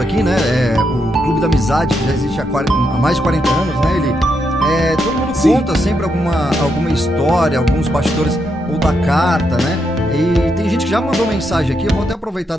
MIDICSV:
0, 0, Header, 1, 6, 480
1, 0, Start_track
1, 0, Tempo, 769231
1, 1669, Time_signature, 4, 2, 24, 8
1, 7571, End_track
2, 0, Start_track
2, 0, Title_t, "Synth bell"
2, 0, Program_c, 0, 98
2, 486, Note_on_c, 0, 83, 64
2, 719, Note_on_c, 0, 81, 69
2, 724, Note_off_c, 0, 83, 0
2, 1685, Note_on_c, 0, 84, 84
2, 1703, Note_off_c, 0, 81, 0
2, 2157, Note_off_c, 0, 84, 0
2, 2164, Note_on_c, 0, 84, 81
2, 2638, Note_on_c, 0, 86, 84
2, 2651, Note_off_c, 0, 84, 0
2, 2880, Note_off_c, 0, 86, 0
2, 2880, Note_on_c, 0, 84, 83
2, 3329, Note_off_c, 0, 84, 0
2, 7571, End_track
3, 0, Start_track
3, 0, Title_t, "Analog synth pad"
3, 0, Program_c, 1, 89
3, 0, Note_on_c, 1, 62, 70
3, 0, Note_on_c, 1, 67, 65
3, 0, Note_on_c, 1, 69, 63
3, 0, Note_on_c, 1, 79, 82
3, 1651, Note_off_c, 1, 62, 0
3, 1651, Note_off_c, 1, 67, 0
3, 1651, Note_off_c, 1, 69, 0
3, 1664, Note_on_c, 1, 74, 65
3, 1669, Note_on_c, 1, 60, 72
3, 1669, Note_on_c, 1, 72, 69
3, 3567, Note_off_c, 1, 74, 0
3, 3570, Note_off_c, 1, 60, 0
3, 3570, Note_off_c, 1, 72, 0
3, 3585, Note_on_c, 1, 70, 68
3, 3585, Note_on_c, 1, 75, 68
3, 3587, Note_on_c, 1, 53, 74
3, 5487, Note_off_c, 1, 79, 0
3, 5488, Note_off_c, 1, 70, 0
3, 5488, Note_off_c, 1, 75, 0
3, 5496, Note_on_c, 1, 72, 66
3, 5501, Note_on_c, 1, 81, 78
3, 5502, Note_on_c, 1, 76, 69
3, 7403, Note_off_c, 1, 53, 0
3, 7403, Note_off_c, 1, 72, 0
3, 7406, Note_off_c, 1, 76, 0
3, 7430, Note_on_c, 1, 69, 71
3, 7432, Note_on_c, 1, 67, 70
3, 7433, Note_on_c, 1, 74, 68
3, 7571, Note_off_c, 1, 67, 0
3, 7571, Note_off_c, 1, 69, 0
3, 7571, Note_off_c, 1, 74, 0
3, 7571, Note_off_c, 1, 81, 0
3, 7571, End_track
4, 0, Start_track
4, 0, Title_t, "Clean electric guitar"
4, 0, Program_c, 2, 27
4, 0, Note_on_c, 2, 55, 51
4, 0, Note_on_c, 2, 62, 57
4, 235, Note_on_c, 2, 57, 51
4, 470, Note_off_c, 2, 62, 0
4, 473, Note_on_c, 2, 62, 55
4, 707, Note_off_c, 2, 57, 0
4, 714, Note_on_c, 2, 57, 55
4, 953, Note_off_c, 2, 55, 0
4, 955, Note_on_c, 2, 55, 54
4, 1188, Note_off_c, 2, 57, 0
4, 1195, Note_on_c, 2, 57, 51
4, 1431, Note_off_c, 2, 55, 0
4, 1433, Note_on_c, 2, 55, 52
4, 1669, Note_off_c, 2, 55, 0
4, 1672, Note_on_c, 2, 55, 69
4, 1673, Note_off_c, 2, 62, 0
4, 1676, Note_on_c, 2, 63, 58
4, 1720, Note_off_c, 2, 57, 0
4, 1910, Note_off_c, 2, 55, 0
4, 1913, Note_on_c, 2, 55, 53
4, 2152, Note_on_c, 2, 62, 56
4, 2393, Note_off_c, 2, 63, 0
4, 2395, Note_on_c, 2, 63, 58
4, 2621, Note_off_c, 2, 62, 0
4, 2629, Note_on_c, 2, 62, 57
4, 2870, Note_off_c, 2, 55, 0
4, 2872, Note_on_c, 2, 55, 54
4, 3106, Note_off_c, 2, 62, 0
4, 3113, Note_on_c, 2, 62, 52
4, 3347, Note_off_c, 2, 55, 0
4, 3350, Note_on_c, 2, 55, 51
4, 3589, Note_off_c, 2, 55, 0
4, 3591, Note_on_c, 2, 55, 71
4, 3594, Note_off_c, 2, 63, 0
4, 3596, Note_on_c, 2, 65, 58
4, 3639, Note_off_c, 2, 62, 0
4, 3818, Note_off_c, 2, 55, 0
4, 3826, Note_on_c, 2, 55, 52
4, 4068, Note_on_c, 2, 58, 56
4, 4304, Note_off_c, 2, 65, 0
4, 4306, Note_on_c, 2, 65, 58
4, 4543, Note_off_c, 2, 58, 0
4, 4551, Note_on_c, 2, 58, 59
4, 4781, Note_off_c, 2, 55, 0
4, 4789, Note_on_c, 2, 55, 56
4, 5021, Note_off_c, 2, 58, 0
4, 5028, Note_on_c, 2, 58, 51
4, 5262, Note_off_c, 2, 55, 0
4, 5269, Note_on_c, 2, 55, 51
4, 5505, Note_off_c, 2, 55, 0
4, 5508, Note_on_c, 2, 53, 70
4, 5513, Note_on_c, 2, 69, 57
4, 5557, Note_off_c, 2, 58, 0
4, 5747, Note_on_c, 2, 60, 52
4, 5984, Note_off_c, 2, 65, 0
4, 5986, Note_on_c, 2, 64, 54
4, 6225, Note_off_c, 2, 69, 0
4, 6228, Note_on_c, 2, 69, 59
4, 6462, Note_off_c, 2, 64, 0
4, 6470, Note_on_c, 2, 64, 60
4, 6704, Note_off_c, 2, 60, 0
4, 6711, Note_on_c, 2, 60, 55
4, 6943, Note_off_c, 2, 64, 0
4, 6951, Note_on_c, 2, 64, 48
4, 7185, Note_off_c, 2, 60, 0
4, 7192, Note_on_c, 2, 60, 52
4, 7427, Note_off_c, 2, 53, 0
4, 7430, Note_off_c, 2, 69, 0
4, 7430, Note_on_c, 2, 55, 66
4, 7432, Note_on_c, 2, 69, 59
4, 7478, Note_off_c, 2, 64, 0
4, 7479, Note_off_c, 2, 60, 0
4, 7571, Note_off_c, 2, 55, 0
4, 7571, Note_off_c, 2, 69, 0
4, 7571, End_track
5, 0, Start_track
5, 0, Title_t, "Fingered electric bass"
5, 0, Program_c, 3, 33
5, 0, Note_on_c, 3, 31, 91
5, 91, Note_off_c, 3, 31, 0
5, 103, Note_on_c, 3, 31, 75
5, 448, Note_off_c, 3, 31, 0
5, 466, Note_on_c, 3, 33, 73
5, 924, Note_off_c, 3, 33, 0
5, 952, Note_on_c, 3, 31, 82
5, 1645, Note_off_c, 3, 31, 0
5, 1670, Note_on_c, 3, 36, 88
5, 2011, Note_off_c, 3, 36, 0
5, 2029, Note_on_c, 3, 36, 78
5, 2371, Note_off_c, 3, 36, 0
5, 2391, Note_on_c, 3, 39, 81
5, 2618, Note_off_c, 3, 39, 0
5, 2630, Note_on_c, 3, 36, 81
5, 3325, Note_off_c, 3, 36, 0
5, 3347, Note_on_c, 3, 38, 68
5, 3576, Note_off_c, 3, 38, 0
5, 3590, Note_on_c, 3, 39, 92
5, 3932, Note_off_c, 3, 39, 0
5, 3941, Note_on_c, 3, 39, 77
5, 4287, Note_off_c, 3, 39, 0
5, 4303, Note_on_c, 3, 41, 79
5, 4762, Note_off_c, 3, 41, 0
5, 4791, Note_on_c, 3, 39, 78
5, 5485, Note_off_c, 3, 39, 0
5, 5506, Note_on_c, 3, 41, 90
5, 5849, Note_off_c, 3, 41, 0
5, 5862, Note_on_c, 3, 41, 70
5, 6207, Note_off_c, 3, 41, 0
5, 6227, Note_on_c, 3, 45, 77
5, 6456, Note_off_c, 3, 45, 0
5, 6466, Note_on_c, 3, 41, 85
5, 7163, Note_off_c, 3, 41, 0
5, 7187, Note_on_c, 3, 29, 65
5, 7416, Note_off_c, 3, 29, 0
5, 7425, Note_on_c, 3, 31, 92
5, 7571, Note_off_c, 3, 31, 0
5, 7571, End_track
6, 0, Start_track
6, 0, Title_t, "Drums"
6, 112, Note_on_c, 9, 43, 55
6, 174, Note_off_c, 9, 43, 0
6, 233, Note_on_c, 9, 38, 83
6, 295, Note_off_c, 9, 38, 0
6, 470, Note_on_c, 9, 43, 54
6, 533, Note_off_c, 9, 43, 0
6, 712, Note_on_c, 9, 43, 54
6, 774, Note_off_c, 9, 43, 0
6, 952, Note_on_c, 9, 36, 86
6, 1014, Note_off_c, 9, 36, 0
6, 1191, Note_on_c, 9, 38, 91
6, 1254, Note_off_c, 9, 38, 0
6, 1308, Note_on_c, 9, 43, 56
6, 1370, Note_off_c, 9, 43, 0
6, 1667, Note_on_c, 9, 43, 90
6, 1670, Note_on_c, 9, 36, 91
6, 1729, Note_off_c, 9, 43, 0
6, 1732, Note_off_c, 9, 36, 0
6, 2028, Note_on_c, 9, 43, 59
6, 2090, Note_off_c, 9, 43, 0
6, 2148, Note_on_c, 9, 38, 83
6, 2211, Note_off_c, 9, 38, 0
6, 2389, Note_on_c, 9, 43, 55
6, 2390, Note_on_c, 9, 36, 76
6, 2452, Note_off_c, 9, 43, 0
6, 2453, Note_off_c, 9, 36, 0
6, 2631, Note_on_c, 9, 36, 76
6, 2633, Note_on_c, 9, 43, 60
6, 2693, Note_off_c, 9, 36, 0
6, 2695, Note_off_c, 9, 43, 0
6, 2990, Note_on_c, 9, 43, 60
6, 3052, Note_off_c, 9, 43, 0
6, 3111, Note_on_c, 9, 38, 92
6, 3173, Note_off_c, 9, 38, 0
6, 3229, Note_on_c, 9, 43, 56
6, 3292, Note_off_c, 9, 43, 0
6, 3588, Note_on_c, 9, 43, 88
6, 3590, Note_on_c, 9, 36, 94
6, 3650, Note_off_c, 9, 43, 0
6, 3652, Note_off_c, 9, 36, 0
6, 3949, Note_on_c, 9, 43, 57
6, 4012, Note_off_c, 9, 43, 0
6, 4067, Note_on_c, 9, 38, 92
6, 4130, Note_off_c, 9, 38, 0
6, 4307, Note_on_c, 9, 43, 56
6, 4370, Note_off_c, 9, 43, 0
6, 4548, Note_on_c, 9, 43, 56
6, 4611, Note_off_c, 9, 43, 0
6, 4790, Note_on_c, 9, 36, 88
6, 4853, Note_off_c, 9, 36, 0
6, 4908, Note_on_c, 9, 43, 56
6, 4970, Note_off_c, 9, 43, 0
6, 5026, Note_on_c, 9, 38, 93
6, 5089, Note_off_c, 9, 38, 0
6, 5146, Note_on_c, 9, 43, 54
6, 5208, Note_off_c, 9, 43, 0
6, 5504, Note_on_c, 9, 43, 92
6, 5507, Note_on_c, 9, 36, 87
6, 5566, Note_off_c, 9, 43, 0
6, 5570, Note_off_c, 9, 36, 0
6, 5865, Note_on_c, 9, 43, 57
6, 5927, Note_off_c, 9, 43, 0
6, 5985, Note_on_c, 9, 38, 88
6, 6047, Note_off_c, 9, 38, 0
6, 6223, Note_on_c, 9, 43, 53
6, 6285, Note_off_c, 9, 43, 0
6, 6461, Note_on_c, 9, 43, 55
6, 6466, Note_on_c, 9, 36, 74
6, 6523, Note_off_c, 9, 43, 0
6, 6528, Note_off_c, 9, 36, 0
6, 6945, Note_on_c, 9, 38, 91
6, 7008, Note_off_c, 9, 38, 0
6, 7064, Note_on_c, 9, 43, 53
6, 7126, Note_off_c, 9, 43, 0
6, 7422, Note_on_c, 9, 43, 97
6, 7426, Note_on_c, 9, 36, 90
6, 7485, Note_off_c, 9, 43, 0
6, 7488, Note_off_c, 9, 36, 0
6, 7571, End_track
0, 0, End_of_file